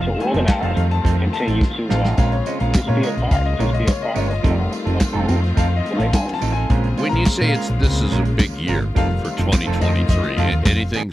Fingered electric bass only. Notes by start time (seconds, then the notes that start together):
Already playing: F1
0.34 F1
0.63 F1
0.77 F2
1.05 F2
1.47 A1
1.91 A1
2.18 A#1
2.61 A#1
2.75 muted fingered electric bass stroke
2.89 A#2
3.17 A#1
3.31 C#2
3.59 A#1
4.16 G1
4.44 F1
4.86 F1
5.14 F1
5.29 F2
5.57 F2
5.99 A1
6.42 A1
6.70 A#1
7.13 A#1
7.41 A#2
7.70 A#1
7.83 C#2
8.12 A#1
8.69 G1
8.96 F1
9.39 F1
9.67 F1
9.81 F2
10.09 F2
10.37 F2
10.52 D#2
10.65 F2
10.80 F1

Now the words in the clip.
to organize, continue to uh, just be a part, just be a part of, uh, of the movement, the labor movement. When you say it's this is a big year for 2023, anything